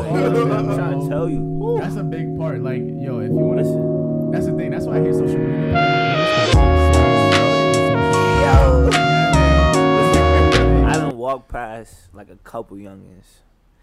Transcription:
0.10 tine electric piano D#3 C#4, ambient pad A#3 D#4 F#4 C#5 F5
0.15 tine electric piano F#4 F5
3.30 tine electric piano D#3 C#4, ambient pad D#5
3.35 tine electric piano F4 D#5
3.41 tine electric piano F#4
4.92 tine electric piano D#3 C#4 F#4 A#4, reverse cymbal
5.74 trumpet F5
6.15 trumpet D#5
6.48 trumpet C5
6.52 fm bass D#2, tine electric piano D#3 C#4 F#4 F5, ambient pad D#3 A#3 C#4 F#4 F5, trumpet C#5, synth bell G#5, kick, closed hi-hat
6.92 tine electric piano D#3 C#4 F#4 E5, closed hi-hat
7.02 tine electric piano F5
7.34 clap
7.74 closed hi-hat
7.95 trumpet A#4
8.13 synth bell C#6, closed hi-hat
8.34 fm bass C#2
8.38 synth bell F6
8.53 fm bass C#2, kick
8.64 synth bell D#6
8.93 trumpet F5, clap, closed hi-hat
9.33 fm bass C#2, trumpet D#5, synth bell A#5, closed hi-hat
9.58 synth bell C#6
9.72 tine electric piano D#3 C#4 F#4 F#5, ambient pad D#4, trumpet C#5, closed hi-hat
10.12 fm bass D#2, tine electric piano D#3 C#4 F#4 F5, closed hi-hat
10.54 fm bass A#1, clap
10.94 closed hi-hat

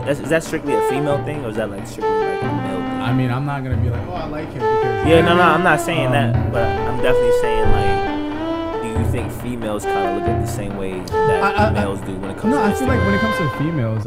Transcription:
0.03 frame drum
0.24 frame drum
0.46 frame drum
0.67 kamancheh A4
0.89 kamancheh G4
0.96 kamancheh F4
1.02 kamancheh G4
1.11 frame drum
1.34 frame drum
1.55 frame drum
1.78 frame drum
2.01 kamancheh A4
2.22 kamancheh G4
2.42 kamancheh C4, frame drum
2.48 kamancheh D4
2.58 kamancheh C4
2.66 frame drum
2.87 frame drum
3.08 frame drum
3.72 tombak dum, frame drum
3.93 tombak tek, frame drum
4.15 tombak tek, frame drum
4.37 tombak tek, frame drum
4.61 kamancheh A4
4.81 kamancheh G4, tombak ka
5.03 kamancheh F4, frame drum, tombak dum
5.25 tombak tek, frame drum
5.47 frame drum
5.69 kamancheh E4, tombak tek, frame drum
6.13 tombak ka
6.34 frame drum, tombak dum
6.55 kamancheh G4, tombak tek, frame drum
6.77 kamancheh A4, tombak tek, frame drum
6.99 kamancheh B4, tombak tek, frame drum
7.43 kamancheh A4, tombak ka
7.63 kamancheh G4, tombak dum, frame drum
7.87 tombak tek, frame drum
8.07 kamancheh D4, tombak tek, frame drum
8.28 kamancheh E4, tombak tek, frame drum
8.54 tombak tek
8.64 tombak ka
8.73 kamancheh A4, tombak tek
8.86 tombak ka
8.95 frame drum, tombak dum
9.18 tombak tek, frame drum
9.40 frame drum
9.62 tombak tek, frame drum
9.83 kamancheh G4
10.04 kamancheh F4, tombak ka
10.26 frame drum, tombak dum
10.48 frame drum
10.70 tombak tek, frame drum
10.92 tombak tek, frame drum
11.12 kamancheh A4
11.35 kamancheh G4, tombak ka
11.58 frame drum, tombak dum
11.80 tombak tek, frame drum
12.02 frame drum
12.23 tombak tek, frame drum
12.43 kamancheh A4
12.65 kamancheh G4, tombak ka
12.88 kamancheh C5, tombak dum, frame drum
13.10 tombak tek, frame drum
13.32 tombak tek, frame drum
13.53 tombak tek, frame drum
13.75 tombak tek
13.86 tombak ka
13.97 tombak tek

